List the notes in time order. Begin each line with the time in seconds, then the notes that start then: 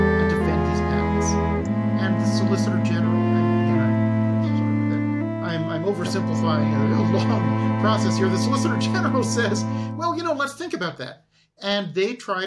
Already playing: E2 G3 G4 A4
0.40 E2 G#3 F4 G#4
1.00 E4
1.64 A2 G#3 C4 E4
3.03 A3 F4
3.74 E4
4.46 D4
5.20 E4
5.93 A2 A3 C4 E4